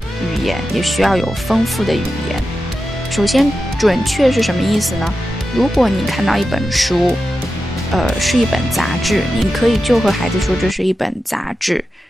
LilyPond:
<<
  \new Staff \with { instrumentName = "Lead electric guitar" } { \time 4/4 \key e \minor \tempo 4 = 90 b'4 d''8 e''8 d''16 b'16 b'4 r8 | e''4 g''8 a''8 g''16 e''16 e''4 r8 | b'4 d''8 c''4. r4 | \key d \mixolydian d''8 e''8 e''4 d''4 a'8. r16 | }
  \new Staff \with { instrumentName = "Overdriven electric guitar" } { \clef bass \time 4/4 \key e \minor <a, e a>8 <e, b, e>8 <d a d'>8 <e, b,>8 <e, b, e>4 <d a d'>8 <e, b, e>8 | <e, b, e>4. <fis, cis fis>8 <g, d g>8 <e, b, e>4 <a, e a>8~ | <a, e a>8 <e, b, e>8 <d a d'>8 <e, b,>8 <c g c'>4 <e, b, e>4 | \key d \mixolydian <e, b, e>4 <e, b, e>8 <e, b, e>8 <d a d'>4 <d a d'>8 <d a d'>8 | }
  \new Staff \with { instrumentName = "Overdriven electric guitar" } { \clef bass \time 4/4 \key e \minor <a, e a>8 <e, b, e>8 <d a d'>8 <e, b,>8 <e, b, e>4 <d a d'>8 <e, b, e>8 | <e, b, e>4. <fis, cis fis>8 <g, d g>8 <e, b, e>4 <a, e a>8~ | <a, e a>8 <e, b, e>8 <d a d'>8 <e, b,>8 <c g c'>4 <e, b, e>4 | \key d \mixolydian <e, b, e>4 <e, b, e>8 <e, b, e>8 <d a d'>4 <d a d'>8 <d a d'>8 | }
  \new Staff \with { instrumentName = "Picked electric bass" } { \clef bass \time 4/4 \key e \minor a,,8 e,,8 d,8 e,,8 e,,4 d,8 e,,8 | e,,4. fis,,8 g,,8 e,,4 a,,8~ | a,,8 e,,8 d,8 e,,8 c,4 e,,4 | \key d \mixolydian e,,8 e,,8 d,8 e,,8 d,8 d,8 a,,8 d,8 | }
  \new DrumStaff \with { instrumentName = "Drums" } \drummode { \time 4/4 <bd cymr>8 <bd cymr sn>8 <cymr sn>8 cymr8 <bd cymr>8 cymr8 <cymr sn>8 <bd cymr>8 | <bd cymr>8 cymr8 <cymr sn>8 <bd cymr>8 <bd cymr>8 cymr8 <cymr sn>8 <bd cymr>8 | <bd cymr>8 <bd cymr>8 <cymr sn>8 cymr8 <bd cymr>8 cymr8 <cymr sn>8 sn16 tomfh16 | <cymc bd>8 cymc8 <cymc sn>8 cymc8 <cymc bd>8 <cymc bd>16 sn16 <cymc sn>8 <cymc bd>8 | }
>>